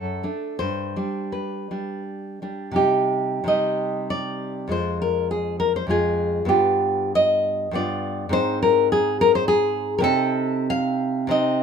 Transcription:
nylon-string guitar
Already playing: F#2 A4
0.23 A3 D4
0.59 G2 C5
0.96 G3 D4
1.32 B4
1.71 G3 D4
2.42 G3 D4
2.71 C3 G3 D#4
2.76 G4
3.44 C3 G3 D#4
3.48 D#5
4.10 D5
4.68 F2 G#3 F4
4.72 C5
5.02 A#4
5.31 G#4
5.60 A#4
5.76 C5
5.87 F2 G#3 F4 G#4
6.45 G2 B3 F4 G4
7.15 D#5
7.71 G2 B3 F4 D5
8.29 G#2 C4 D#4 C5
8.62 A#4
8.92 G#4
9.21 A#4
9.35 C5
9.48 G#4
9.98 C3 C4 A#4
10.03 D#4 A4
10.70 F5
11.27 C3 C4 D#4 D#5

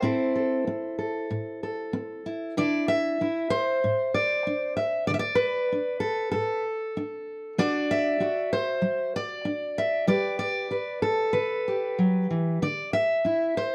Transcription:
steel-string acoustic guitar
Already playing: C5
0.02 A2 C4 E4 A4
0.36 A4
0.67 C4
0.99 A4
1.30 A2
1.63 A4
1.93 C4
2.26 E4
2.57 D3 D4 E4 D5
2.88 E5
3.21 D4 E4
3.50 C5
3.84 A2
4.14 D5
4.47 D4
4.77 E5
5.07 D3 D5
5.14 E5
5.19 D5
5.35 B4
5.72 D4
6.00 A4
6.32 A2 A4
6.97 D4
7.58 B3 D4 F#4 D5
7.91 E5
8.20 D4 F#4
8.53 C5
8.82 F#3
9.16 D5
9.45 D4
9.78 E5
10.07 G3 G4 B4 D5
10.39 D5
10.71 G4 B4
11.02 A4
11.33 D3 B4
11.68 G4
11.99 F#3
12.30 E3
12.62 D3 D5
12.93 E5
13.25 D4 E4
13.57 C5

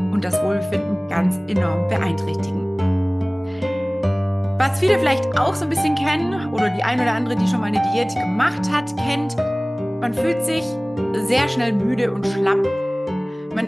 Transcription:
nylon-string guitar
Already playing: G2 F#3 D4 A4
0.33 D3 D#5
0.73 D4 D5
1.15 F#3
1.56 G2 C5
1.96 G3 A#4
2.39 G3 D4
2.79 F#2 A4
3.21 A3
3.62 A3 D4 C5
4.03 G2 D5
4.44 D4
4.88 A#3 C5
5.34 D3 D5
5.77 D4 G5
6.19 A#3
6.58 A2 F#5
6.98 D4 A5
7.37 F#3
7.75 A3 G5
8.16 D4 F#5
8.57 F#3
8.97 A#2 G5
9.38 D4 D#5
9.78 G3
10.17 A#3 C5
10.57 D4
10.97 G3 A#4
11.37 C3 A4
11.79 G3
12.23 G3 D#4 G4
12.64 D3 C5
13.07 F#3 A4
13.51 F#3 D#4

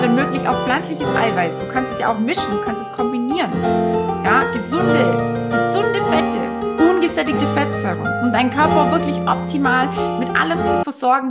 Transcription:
harpsichord
Already playing: D3 F3 G3 B3 G4 B4 D5
0.20 D#5
0.37 C5
0.51 G4 B4 D5
0.67 C5
1.00 C3 B4
1.06 D#3 G3
1.10 C4 C5
1.15 D#4 G4
1.28 D5
1.60 C5
1.75 G4 C5 D#5
1.92 D5
2.07 C5
2.37 C4 D#4 G4
2.52 G#4
2.66 G4
2.99 G#4
3.31 G4
3.52 F2 D#3
3.63 A3 C4 F4
3.94 A4
4.09 G4
4.26 D#4 F4 A4
4.41 A#4
4.55 C5
4.72 D#5
4.78 A#2 D3
4.83 A#3 D4
4.88 F4 A#4 D5
5.19 D#5
5.35 C5
5.51 F4 A#4 D5
5.83 A#4
5.99 G#4
6.03 D#2 D#3
6.08 A#3
6.14 C#4 D#4 G4
6.62 G#4
6.78 D#4 G4 A#4
7.08 C5
7.26 D#5
7.31 G#2 D#3
7.36 G#3 C4
7.42 D5
7.73 D#5
8.05 F5
8.35 G5
8.53 G#5
8.59 F2 F3
8.64 G#3 D4
8.71 G#4 D5 F5
8.87 D#5
9.00 D5
9.33 C5
9.65 A#4
9.82 G4
9.96 D4 F4 G#4
10.29 G4
10.54 F2 F3
10.59 G#3
10.65 D4 F4 G#4

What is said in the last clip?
wenn möglich auch pflanzliches Eiweiß. Du kannst es ja auch mischen, du kannst es kombinieren. Ja, gesunde, gesunde Fette, ungesättigte Fettsäuren, um deinen Körper wirklich optimal mit allem zu versorgen,